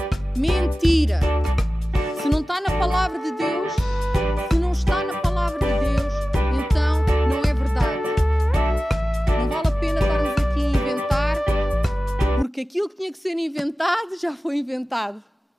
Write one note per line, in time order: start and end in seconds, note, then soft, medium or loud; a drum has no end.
0.12 0.47 G1 loud
0.12 kick loud
0.12 cross-stick loud
0.12 closed hi-hat medium
0.12 cabasa medium
0.35 closed hi-hat soft
0.35 cabasa soft
0.48 0.71 C2 medium
0.48 0.69 D4 medium
0.48 0.62 G4 medium
0.48 0.69 G4 medium
0.48 0.69 B4 medium
0.48 0.62 B4 medium
0.48 0.69 D5 loud
0.48 0.63 D5 medium
0.48 kick medium
0.48 closed hi-hat medium
0.48 cabasa soft
0.72 closed hi-hat soft
0.72 cabasa medium
0.84 1.43 D2 loud
0.84 kick loud
0.84 closed hi-hat medium
0.84 cabasa medium
1.08 closed hi-hat medium
1.08 cabasa medium
1.21 1.42 D4 medium
1.21 1.35 F#4 medium
1.21 1.42 F#4 medium
1.21 1.36 A4 medium
1.21 1.42 A4 medium
1.21 1.42 D5 medium
1.21 1.36 D5 medium
1.21 kick medium
1.21 closed hi-hat medium
1.21 cabasa soft
1.44 1.58 C2 medium
1.44 1.52 F#4 soft
1.44 1.51 A4 medium
1.44 1.51 D5 medium
1.44 cross-stick medium
1.44 closed hi-hat soft
1.44 cabasa medium
1.58 1.94 A1 medium
1.58 kick loud
1.58 cross-stick loud
1.58 closed hi-hat medium
1.58 cabasa medium
1.81 closed hi-hat soft
1.81 cabasa soft
1.94 2.15 D4 medium
1.94 2.08 F#4 medium
1.94 2.15 F#4 medium
1.94 2.08 A4 medium
1.94 2.15 A4 medium
1.94 2.09 D5 medium
1.94 2.16 D5 medium
1.94 kick loud
1.94 open hi-hat medium
1.94 cabasa soft
2.17 2.30 D4 medium
2.17 2.25 F#4 soft
2.17 2.30 F#4 medium
2.17 2.25 A4 medium
2.17 2.30 A4 medium
2.17 2.24 D5 medium
2.17 2.31 D5 medium
2.17 cross-stick medium
2.17 closed hi-hat soft
2.17 cabasa medium
2.32 kick medium
2.32 closed hi-hat medium
2.32 cabasa medium
2.55 closed hi-hat soft
2.55 cabasa soft
2.67 3.04 A1 medium
2.67 2.88 D4 medium
2.67 2.81 F#4 medium
2.67 2.89 F#4 medium
2.67 2.82 A4 medium
2.67 3.81 A4 medium
2.67 2.89 A4 medium
2.67 2.82 D5 medium
2.67 2.89 D5 medium
2.67 kick medium
2.67 closed hi-hat medium
2.67 cabasa soft
2.90 2.98 F#4 soft
2.90 2.97 A4 medium
2.90 2.97 D5 medium
2.90 cabasa medium
3.40 3.62 D4 medium
3.40 3.54 F#4 medium
3.40 3.62 F#4 medium
3.40 3.55 A4 medium
3.40 3.62 A4 medium
3.40 3.55 D5 medium
3.40 3.62 D5 loud
3.64 3.71 F#4 medium
3.64 3.71 A4 medium
3.64 3.70 D5 medium
3.77 4.14 G1 loud
3.77 4.52 B4 loud
3.77 kick loud
3.77 crash medium
3.77 cabasa medium
4.01 closed hi-hat medium
4.01 cabasa medium
4.14 4.37 A1 medium
4.14 4.35 D4 medium
4.14 4.28 G4 medium
4.14 4.35 G4 medium
4.14 4.29 B4 medium
4.14 4.35 B4 medium
4.14 4.29 D5 medium
4.14 4.36 D5 medium
4.14 kick medium
4.14 closed hi-hat medium
4.14 cabasa soft
4.37 4.45 G4 medium
4.37 4.44 B4 medium
4.37 4.44 D5 medium
4.37 closed hi-hat soft
4.37 cabasa medium
4.51 4.87 B1 medium
4.51 kick loud
4.51 cross-stick loud
4.51 closed hi-hat medium
4.51 cabasa medium
4.74 closed hi-hat soft
4.74 cabasa soft
4.87 5.08 D4 medium
4.87 5.01 G4 medium
4.87 5.08 G4 medium
4.87 5.02 B4 medium
4.87 5.09 B4 medium
4.87 5.02 D5 medium
4.87 5.09 D5 loud
4.87 5.23 D5 medium
4.87 kick loud
4.87 closed hi-hat medium
4.87 cabasa soft
5.11 5.18 G4 medium
5.11 5.18 B4 medium
5.11 5.17 D5 medium
5.11 cabasa medium
5.24 5.47 A1 medium
5.24 6.37 D5 medium
5.24 kick loud
5.24 closed hi-hat loud
5.24 cabasa medium
5.47 closed hi-hat medium
5.47 cabasa soft
5.61 5.84 G1 loud
5.61 5.82 D4 medium
5.61 5.82 G4 medium
5.61 5.75 G4 medium
5.61 5.82 B4 medium
5.61 5.76 B4 medium
5.61 5.82 D5 loud
5.61 5.76 D5 medium
5.61 kick medium
5.61 open hi-hat soft
5.61 cabasa medium
5.85 5.98 A1 medium
5.85 closed hi-hat soft
5.85 cabasa medium
5.98 6.33 G1 loud
5.98 kick loud
5.98 cross-stick loud
5.98 closed hi-hat medium
5.98 cabasa medium
6.21 closed hi-hat soft
6.21 cabasa medium
6.33 6.57 C2 medium
6.33 6.54 D4 medium
6.33 6.55 G4 medium
6.33 6.48 G4 medium
6.33 6.55 B4 medium
6.33 6.72 B4 medium
6.33 6.49 B4 medium
6.33 6.55 D5 loud
6.33 6.49 D5 medium
6.33 kick medium
6.33 closed hi-hat medium
6.33 cabasa soft
6.58 6.65 G4 medium
6.58 6.65 B4 medium
6.58 6.64 D5 medium
6.58 cabasa medium
6.70 7.06 D2 loud
6.70 7.44 A4 medium
6.70 kick loud
6.70 closed hi-hat medium
6.70 cabasa medium
6.93 closed hi-hat medium
6.93 cabasa medium
7.07 7.30 D2 medium
7.07 7.28 D4 medium
7.07 7.22 F#4 medium
7.07 7.28 F#4 medium
7.07 7.28 A4 medium
7.07 7.22 A4 medium
7.07 7.29 D5 medium
7.07 7.22 D5 medium
7.07 kick medium
7.07 closed hi-hat medium
7.07 cabasa medium
7.31 7.38 F#4 soft
7.31 7.38 A4 medium
7.31 7.37 D5 medium
7.31 cabasa medium
7.44 7.80 C2 medium
7.44 8.57 A4 medium
7.44 kick loud
7.44 cross-stick loud
7.44 closed hi-hat loud
7.44 cabasa medium
7.66 closed hi-hat soft
7.66 cabasa medium
7.80 8.01 D4 medium
7.80 7.95 F#4 medium
7.80 8.01 F#4 medium
7.80 7.95 A4 medium
7.80 8.02 A4 medium
7.80 7.95 D5 medium
7.80 8.02 D5 loud
7.80 kick loud
7.80 closed hi-hat medium
7.80 cabasa medium
8.04 8.16 D4 medium
8.04 8.16 F#4 medium
8.04 8.11 F#4 medium
8.04 8.16 A4 medium
8.04 8.11 A4 medium
8.04 8.10 D5 medium
8.04 8.16 D5 medium
8.04 cabasa medium
8.17 8.53 D2 loud
8.17 kick medium
8.17 closed hi-hat loud
8.17 cabasa medium
8.40 closed hi-hat medium
8.40 cabasa soft
8.54 8.77 B1 medium
8.54 8.75 D4 medium
8.54 8.67 F#4 medium
8.54 8.75 F#4 medium
8.54 8.68 A4 medium
8.54 8.75 A4 medium
8.54 8.68 D5 medium
8.54 8.75 D5 medium
8.54 9.40 E5 loud
8.54 kick medium
8.54 closed hi-hat medium
8.54 cabasa medium
8.77 cabasa medium
8.91 9.49 A1 medium
8.91 kick loud
8.91 cross-stick loud
8.91 closed hi-hat medium
8.91 cabasa medium
9.14 closed hi-hat medium
9.14 cabasa medium
9.27 9.48 D4 medium
9.27 9.41 F#4 medium
9.27 9.48 F#4 medium
9.27 9.41 A4 medium
9.27 9.48 A4 medium
9.27 9.42 D5 loud
9.27 9.48 D5 loud
9.27 kick loud
9.27 closed hi-hat medium
9.27 cabasa soft
9.51 9.58 F#4 medium
9.51 9.57 A4 medium
9.51 9.57 D5 medium
9.51 cabasa medium
9.64 10.00 G1 loud
9.64 10.71 D5 loud
9.64 kick loud
9.64 closed hi-hat medium
9.64 cabasa medium
9.88 closed hi-hat medium
9.88 cabasa medium
10.00 10.23 A1 medium
10.00 10.21 D4 medium
10.00 10.14 G4 medium
10.00 10.21 G4 medium
10.00 10.15 B4 medium
10.00 10.22 B4 medium
10.00 10.22 D5 loud
10.00 10.15 D5 medium
10.00 kick medium
10.00 closed hi-hat medium
10.00 cabasa soft
10.24 10.31 G4 medium
10.24 10.30 B4 medium
10.24 10.30 D5 medium
10.24 cabasa medium
10.37 10.73 B1 medium
10.37 kick loud
10.37 cross-stick loud
10.37 closed hi-hat medium
10.37 cabasa medium
10.60 closed hi-hat soft
10.60 cabasa medium
10.73 10.94 D4 medium
10.73 10.87 G4 medium
10.73 10.94 G4 medium
10.73 10.88 B4 medium
10.73 10.95 B4 medium
10.73 10.95 D5 medium
10.73 10.88 D5 medium
10.73 11.87 D5 loud
10.73 kick loud
10.73 closed hi-hat medium
10.73 cabasa medium
10.97 11.04 G4 soft
10.97 11.04 B4 medium
10.97 11.03 D5 medium
10.97 cabasa medium
11.11 11.34 A1 medium
11.11 kick medium
11.11 closed hi-hat loud
11.11 cabasa medium
11.34 closed hi-hat medium
11.34 cabasa soft
11.47 11.70 G1 medium
11.47 11.68 D4 medium
11.47 11.61 G4 medium
11.47 11.68 G4 medium
11.47 11.61 B4 medium
11.47 11.68 B4 medium
11.47 11.61 D5 medium
11.47 11.68 D5 loud
11.47 kick medium
11.47 closed hi-hat medium
11.47 cabasa soft
11.71 11.84 A1 medium
11.71 cabasa medium
11.84 12.20 G1 medium
11.84 12.43 B4 medium
11.84 kick loud
11.84 cross-stick loud
11.84 closed hi-hat medium
11.84 cabasa medium
12.07 closed hi-hat soft
12.07 cabasa medium
12.19 12.43 C2 medium
12.19 12.41 D4 loud
12.19 12.33 G4 medium
12.19 12.41 G4 medium
12.19 12.34 B4 medium
12.19 12.42 B4 medium
12.19 12.34 D5 medium
12.19 12.42 D5 loud
12.19 kick medium
12.19 closed hi-hat medium
12.19 cabasa soft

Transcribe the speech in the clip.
Mentira. Se não está na palavra de Deus, se não está na palavra de Deus, então não é verdade. Não vale a pena estarmos aqui a inventar, porque aquilo que tinha que ser inventado já foi inventado.